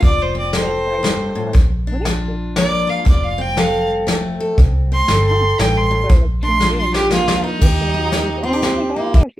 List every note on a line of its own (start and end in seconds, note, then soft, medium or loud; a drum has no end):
0.00 1.32 F1 medium
0.00 0.48 F2 medium
0.00 0.53 F4 medium
0.00 kick loud
0.00 closed hi-hat medium
0.04 0.23 D5 medium
0.22 0.37 C5 medium
0.35 1.55 C4 medium
0.35 0.54 D5 medium
0.53 1.00 F3 medium
0.53 1.52 A4 medium
0.53 1.53 C5 loud
0.53 snare medium
0.53 closed hi-hat medium
1.03 1.35 G2 medium
1.03 snare medium
1.03 closed hi-hat medium
1.35 1.54 A2 medium
1.53 2.84 A#1 medium
1.53 2.01 A#2 medium
1.53 kick loud
1.53 closed hi-hat medium
1.87 3.04 D4 medium
2.05 2.52 F3 medium
2.05 2.87 F4 medium
2.05 snare medium
2.05 closed hi-hat medium
2.56 3.03 F3 medium
2.56 3.05 A#3 medium
2.56 2.91 D5 loud
2.56 snare medium
2.56 closed hi-hat medium
2.87 3.57 F4 medium
2.87 3.06 F5 loud
3.05 4.36 F1 medium
3.05 3.53 F2 medium
3.05 3.25 D5 medium
3.05 kick loud
3.05 closed hi-hat medium
3.24 3.43 F5 medium
3.38 4.90 C4 medium
3.38 3.61 G5 loud
3.57 4.04 F3 medium
3.57 4.39 A4 medium
3.57 3.89 F5 loud
3.57 snare medium
3.57 closed hi-hat medium
4.07 4.54 F3 medium
4.07 4.56 A3 medium
4.07 snare medium
4.07 closed hi-hat medium
4.40 4.56 A4 medium
4.58 5.01 C2 medium
4.58 5.06 F2 medium
4.58 kick loud
4.58 closed hi-hat medium
4.92 6.11 C4 medium
4.92 5.25 C6 loud
5.08 5.52 G1 medium
5.08 5.57 F3 medium
5.08 6.09 A4 medium
5.08 snare medium
5.08 closed hi-hat medium
5.27 5.61 C6 loud
5.59 6.02 A1 medium
5.59 5.90 G2 medium
5.59 5.79 G5 loud
5.59 snare medium
5.59 closed hi-hat medium
5.77 6.04 C6 loud
5.91 6.10 A2 medium
6.09 7.39 A#1 medium
6.09 6.57 A#2 medium
6.09 kick loud
6.09 closed hi-hat medium
6.43 7.60 D4 medium
6.43 6.76 C6 loud
6.60 7.08 F3 medium
6.60 7.42 F4 medium
6.60 snare medium
6.78 6.93 C6 loud
6.94 7.11 G4 loud
6.94 snare medium
7.10 7.58 F3 medium
7.10 7.60 A#3 medium
7.10 7.41 F4 loud
7.10 snare medium
7.28 snare loud
7.44 8.41 D#4 loud
7.44 7.62 F4 medium
7.61 8.92 D#2 medium
7.61 8.09 D#3 medium
7.61 8.43 G4 medium
7.61 kick loud
7.61 crash loud
7.94 8.95 D#4 medium
8.12 8.59 A#3 medium
8.12 snare medium
8.12 closed hi-hat medium
8.43 8.92 C4 medium
8.43 8.53 F4 medium
8.53 9.14 G4 medium
8.62 9.10 A#3 medium
8.62 snare medium
8.62 closed hi-hat medium
8.95 9.23 A#3 medium
8.95 9.12 D#4 medium
9.14 9.23 A#1 medium
9.14 9.23 D#3 medium
9.14 9.23 G4 medium
9.14 kick loud
9.14 closed hi-hat medium